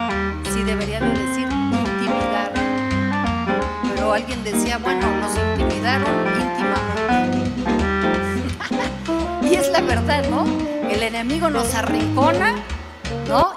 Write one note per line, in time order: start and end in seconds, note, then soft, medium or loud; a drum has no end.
0.00 0.10 A#3 loud
0.09 0.44 D#2 medium
0.09 0.31 G3 medium
0.09 kick soft
0.09 ride medium
0.31 0.47 D#3 soft
0.45 0.79 C2 medium
0.45 0.81 G3 medium
0.45 kick soft
0.45 hi-hat pedal medium
0.45 ride medium
0.67 ride soft
0.80 1.14 C#2 medium
0.80 kick soft
0.80 hi-hat pedal medium
0.80 ride medium
1.00 1.13 E3 medium
1.00 1.14 A#3 medium
1.00 1.51 C4 medium
1.00 1.14 C#4 medium
1.00 1.14 G4 medium
1.15 1.49 E2 medium
1.15 kick soft
1.15 ride medium
1.50 1.84 G2 medium
1.50 1.72 C#4 medium
1.50 kick soft
1.50 ride medium
1.72 1.86 A#3 medium
1.72 snare soft
1.85 2.19 A2 medium
1.85 2.08 G3 medium
1.85 kick soft
1.85 hi-hat pedal soft
1.85 ride medium
2.07 2.53 G#3 medium
2.07 2.42 A#3 loud
2.07 2.54 C4 medium
2.07 2.54 D4 medium
2.07 snare soft
2.07 ride soft
2.20 2.54 A#2 medium
2.20 kick soft
2.20 ride medium
2.54 2.89 G#2 medium
2.54 2.75 G#3 medium
2.54 3.13 C4 medium
2.54 2.75 C4 medium
2.54 2.75 D4 medium
2.54 kick soft
2.54 hi-hat pedal medium
2.54 ride medium
2.77 ride soft
2.90 3.24 G2 medium
2.90 kick soft
2.90 hi-hat pedal soft
2.90 ride medium
3.11 3.26 D4 loud
3.11 ride soft
3.24 3.59 F2 medium
3.24 3.46 A#3 medium
3.24 kick soft
3.24 ride medium
3.46 3.60 G3 medium
3.46 3.60 G#3 medium
3.46 3.60 C4 medium
3.46 3.60 D4 medium
3.59 3.94 D#2 medium
3.59 3.94 G#3 medium
3.59 kick soft
3.59 ride medium
3.83 snare soft
3.95 4.29 D2 medium
3.95 4.15 G#3 medium
3.95 4.15 C4 medium
3.95 4.15 D4 medium
3.95 kick soft
3.95 hi-hat pedal soft
3.95 ride medium
4.18 ride soft
4.30 4.50 C2 medium
4.30 kick soft
4.30 ride medium
4.52 4.64 G3 medium
4.52 4.64 A#3 medium
4.52 4.64 D#4 medium
4.65 4.99 D2 medium
4.65 kick soft
4.65 hi-hat pedal medium
4.65 ride medium
4.85 5.02 F#3 loud
5.00 5.34 D#2 medium
5.00 5.23 G3 medium
5.00 5.36 G3 medium
5.00 5.36 A#3 medium
5.00 5.36 D#4 medium
5.00 kick soft
5.00 hi-hat pedal soft
5.00 ride medium
5.21 5.37 G#3 medium
5.21 ride soft
5.35 5.69 F2 medium
5.35 5.58 A3 medium
5.35 kick soft
5.35 ride medium
5.56 5.72 C3 medium
5.56 5.70 F3 medium
5.56 5.70 A3 medium
5.56 5.70 D#4 medium
5.56 5.70 G4 medium
5.56 kick soft
5.70 6.04 G2 medium
5.70 5.91 D#3 medium
5.70 kick soft
5.70 hi-hat pedal medium
5.70 ride medium
5.92 6.05 G3 medium
6.04 6.39 A2 medium
6.04 6.41 F3 medium
6.04 6.25 A3 loud
6.04 6.41 A3 medium
6.04 6.41 D#4 medium
6.04 kick soft
6.04 ride soft
6.08 6.41 G4 medium
6.25 6.41 G3 medium
6.39 6.74 A#2 medium
6.39 6.62 F3 medium
6.39 kick soft
6.39 ride medium
6.60 6.76 G3 medium
6.60 6.74 G#3 medium
6.60 6.74 C4 medium
6.60 6.74 D4 medium
6.74 6.87 G#2 medium
6.74 6.96 G#3 medium
6.74 kick soft
6.74 hi-hat pedal medium
6.74 ride medium
6.87 6.98 F2 medium
6.95 7.09 D2 medium
6.95 7.08 A3 medium
6.95 ride medium
7.09 7.44 G2 medium
7.09 7.45 F3 medium
7.09 7.22 B3 medium
7.09 7.45 B3 medium
7.09 7.45 D#4 medium
7.09 kick soft
7.09 hi-hat pedal medium
7.22 snare soft
7.32 snare soft
7.32 ride soft
7.45 7.78 C2 medium
7.45 kick soft
7.45 ride medium
7.56 snare soft
7.66 7.82 F3 medium
7.66 7.78 G3 medium
7.66 7.79 A#3 medium
7.66 7.79 D#4 medium
7.66 snare soft
7.79 8.13 D#2 loud
7.79 8.36 G3 medium
7.79 kick soft
7.79 hi-hat pedal medium
7.79 ride medium
8.01 8.14 F3 medium
8.01 8.14 A3 medium
8.01 8.14 D#4 medium
8.01 8.14 G4 medium
8.01 ride soft
8.14 8.48 F2 medium
8.14 kick soft
8.14 ride medium
8.35 snare soft
8.48 8.83 A#1 medium
8.48 kick soft
8.48 ride soft
8.71 8.83 G#3 soft
8.71 8.84 C4 medium
8.71 8.84 D4 medium
8.71 snare soft
8.84 9.18 C2 medium
8.84 kick soft
8.84 hi-hat pedal medium
8.84 ride medium
9.05 9.25 E4 medium
9.05 ride medium
9.18 9.53 D2 medium
9.18 kick soft
9.18 hi-hat pedal medium
9.24 9.42 F4 medium
9.41 9.54 D4 medium
9.41 snare soft
9.54 9.88 D#2 medium
9.54 kick soft
9.54 ride soft
9.58 9.70 C#4 medium
9.76 9.88 D#3 medium
9.76 9.88 G3 medium
9.76 9.88 C#4 medium
9.76 9.88 F4 medium
9.89 10.23 F2 medium
9.89 kick soft
9.89 hi-hat pedal medium
9.89 ride medium
9.94 10.14 A#3 medium
10.11 10.30 C#4 medium
10.11 ride soft
10.24 10.58 G2 medium
10.24 kick soft
10.24 hi-hat pedal soft
10.24 ride medium
10.28 10.66 D#4 medium
10.46 snare soft
10.46 ride soft
10.59 10.93 A#2 medium
10.59 kick soft
10.59 ride medium
10.65 10.82 D4 medium
10.82 10.93 G#3 medium
10.82 10.94 A#3 medium
10.82 10.94 C4 medium
10.82 10.94 D4 medium
10.94 11.28 A#1 medium
10.94 kick soft
10.94 hi-hat pedal medium
10.94 ride medium
11.16 ride soft
11.29 11.63 C2 medium
11.29 kick soft
11.29 hi-hat pedal soft
11.29 ride medium
11.54 11.71 A#3 loud
11.64 11.97 F1 medium
11.64 kick soft
11.64 ride medium
11.69 11.90 C4 medium
11.86 11.98 D#3 medium
11.86 11.98 G#3 medium
11.86 11.99 C4 medium
11.86 12.22 D#4 medium
11.86 ride soft
11.99 12.33 G#1 medium
11.99 kick soft
11.99 hi-hat pedal medium
11.99 ride medium
12.21 12.39 C#4 medium
12.21 snare soft
12.21 ride soft
12.34 12.67 A#1 medium
12.34 kick soft
12.34 hi-hat pedal medium
12.34 ride medium
12.38 12.57 G#3 medium
12.56 ride soft
12.69 13.03 D#2 medium
12.69 kick soft
12.69 ride medium
13.04 13.37 C#2 medium
13.04 kick soft
13.04 hi-hat pedal medium
13.04 ride medium
13.09 13.27 A#3 medium
13.26 13.43 C#4 medium
13.26 ride soft
13.38 13.43 F2 medium
13.38 13.43 D#3 medium
13.38 13.43 G3 medium
13.38 kick soft
13.38 hi-hat pedal medium
13.38 ride medium